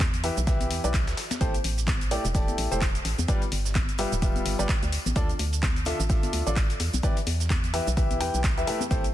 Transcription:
Already playing: E2
0.00 kick, snare, clap, closed hi-hat, tambourine, high conga, cabasa
0.14 closed hi-hat, tambourine, cabasa
0.24 E3 E4 G4 B4 E5, closed hi-hat, open hi-hat, tambourine
0.37 B1, closed hi-hat, tambourine, cabasa
0.47 E3 E4 G4 B4 E5, kick, snare, closed hi-hat, tambourine, cabasa
0.60 closed hi-hat, tambourine, high conga, cabasa
0.70 E2, closed hi-hat, open hi-hat, tambourine
0.84 B1 E3 E4 G4 B4 D5, closed hi-hat, tambourine, cabasa
0.94 kick, snare, clap, closed hi-hat, tambourine, cabasa
1.07 D2, snare, closed hi-hat, tambourine, cabasa
1.17 snare, closed hi-hat, open hi-hat, tambourine
1.31 snare, closed hi-hat, tambourine, high conga, cabasa
1.41 A1 A3 E4 G4 A4 C5, kick, closed hi-hat, tambourine, cabasa
1.54 closed hi-hat, tambourine, cabasa
1.64 A1, closed hi-hat, open hi-hat, tambourine
1.78 closed hi-hat, tambourine, cabasa
1.87 kick, snare, clap, closed hi-hat, tambourine, high conga, cabasa
2.01 closed hi-hat, tambourine, cabasa
2.11 A3 E4 G4 A4 D5, closed hi-hat, open hi-hat, tambourine
2.25 E1, closed hi-hat, tambourine, cabasa
2.35 A3 E4 G4 A4 D5, kick, closed hi-hat, open hi-hat, tambourine, cabasa
2.48 closed hi-hat, tambourine, high conga, cabasa
2.58 A1, closed hi-hat, open hi-hat, tambourine
2.72 E1 A3 E4 G4 A4 C5, closed hi-hat, cabasa
2.81 kick, snare, clap, closed hi-hat, tambourine, cabasa
2.95 closed hi-hat, tambourine, cabasa
3.05 A1, snare, closed hi-hat, open hi-hat, tambourine
3.18 E2, closed hi-hat, tambourine, high conga, cabasa
3.28 G3 F4 G4 B4 D5, kick, closed hi-hat, tambourine, cabasa
3.42 closed hi-hat, tambourine, cabasa
3.52 G1, closed hi-hat, open hi-hat, tambourine
3.65 snare, tambourine, cabasa
3.75 kick, snare, clap, closed hi-hat, tambourine, high conga, cabasa
3.89 closed hi-hat, tambourine, cabasa
3.98 G3 F4 G4 B4 E5, closed hi-hat, open hi-hat, tambourine
4.12 D1, closed hi-hat, tambourine, cabasa
4.22 G3 F4 G4 B4 E5, kick, closed hi-hat, tambourine, cabasa
4.36 closed hi-hat, tambourine, high conga, cabasa
4.46 G1, closed hi-hat, open hi-hat, tambourine
4.59 G1 G3 F4 G4 B4 D5, closed hi-hat, tambourine, cabasa
4.69 kick, snare, clap, closed hi-hat, tambourine, cabasa
4.82 D2, closed hi-hat, tambourine, cabasa
4.92 closed hi-hat, open hi-hat, tambourine
5.06 A1, closed hi-hat, tambourine, high conga, cabasa
5.16 D2 D3 D4 F4 A4 D5, kick, closed hi-hat, tambourine, cabasa
5.29 closed hi-hat, tambourine, cabasa
5.39 D2, closed hi-hat, open hi-hat, tambourine
5.53 closed hi-hat, tambourine, cabasa
5.63 kick, snare, clap, closed hi-hat, tambourine, high conga, cabasa
5.76 closed hi-hat, tambourine, cabasa
5.85 D3 D4 F4 A4 E5, closed hi-hat, open hi-hat, tambourine
6.00 A1, closed hi-hat, tambourine, cabasa
6.09 D3 D4 F4 A4 E5, kick, closed hi-hat, open hi-hat, tambourine, cabasa
6.23 closed hi-hat, tambourine, high conga, cabasa
6.33 D2, closed hi-hat, open hi-hat, tambourine
6.47 A1 D3 D4 F4 A4 D5, closed hi-hat, tambourine, cabasa
6.56 kick, snare, clap, closed hi-hat, tambourine, cabasa
6.70 closed hi-hat, tambourine, cabasa
6.80 E2, snare, closed hi-hat, open hi-hat, tambourine
6.93 B1, closed hi-hat, tambourine, high conga, cabasa
7.03 E3 E4 G4 B4 D5, kick, closed hi-hat, tambourine, cabasa
7.17 closed hi-hat, tambourine, cabasa
7.27 E2, closed hi-hat, open hi-hat, tambourine
7.40 snare, closed hi-hat, tambourine, cabasa
7.50 kick, snare, clap, closed hi-hat, tambourine, high conga, cabasa
7.63 closed hi-hat, tambourine, cabasa
7.74 E3 E4 G4 B4 E5, closed hi-hat, open hi-hat, tambourine
7.86 B1, closed hi-hat, tambourine, cabasa
7.97 E3 E4 G4 B4 E5, kick, closed hi-hat, tambourine, cabasa
8.10 closed hi-hat, tambourine, high conga, cabasa
8.20 E2 E3 E4 G4 B4 G5, closed hi-hat, open hi-hat, tambourine
8.34 B1, closed hi-hat, tambourine, cabasa
8.44 kick, snare, clap, closed hi-hat, tambourine, cabasa
8.57 D2 E3 E4 G4 B4 E5, closed hi-hat, tambourine, cabasa
8.67 A3 E4 G4 B4 E5, closed hi-hat, open hi-hat, tambourine
8.80 closed hi-hat, tambourine, high conga, cabasa
8.91 A1 A3 E4 G4 A4 C5, kick, closed hi-hat, tambourine, cabasa
9.04 closed hi-hat, tambourine, cabasa

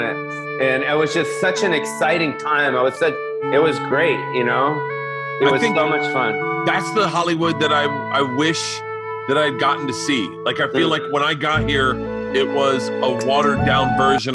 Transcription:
Already playing: D3 A3 D4 A4 D5 A5
0.16 A3
0.38 A4
0.61 A3
0.85 A4
1.08 A3 C#5
1.31 A4
1.54 A3 D4 B4 A5
1.78 A4
2.02 A3 A4
2.24 A4
2.48 A3
2.71 A4
2.94 A3 D5
3.18 A4
3.42 C#3 C#4 A4 A5
3.64 A4
3.89 A3 B4
4.14 A4
4.38 A3
4.62 A4
4.88 A3 C#5
5.15 A4
5.41 D3 D4 F#5 B5
5.67 A4
5.92 B3
6.17 A4
6.41 E3 E4 D6
6.66 B4
6.91 D4
7.16 B4
7.42 A2 A3 B4 C#6
7.69 A4
7.95 A3
8.21 A4
8.47 A3 A4 A5
8.73 A4
9.00 A3 B5
9.51 E3 E4
9.77 A4
10.03 A3 C#6
10.28 A4
10.52 A3 E6
10.79 A4
11.06 A3
11.31 A4
11.56 A1 A2 A3 A4 A5
11.80 C#4 A4
12.05 A3 B4
12.30 C#4 A4
12.55 A3
12.81 C#4 A4
13.07 A3 C#5
13.32 C#4 A4
13.59 E1 E2 E3 A3 F#5
13.83 C#4 A4
14.08 A3

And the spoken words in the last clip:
it, and it was just such an exciting time. I was such it was great, you know. It I was so much fun. That's the Hollywood that I I wish that I'd gotten to see. Like I feel Mm. like when I got here, it was a watered down version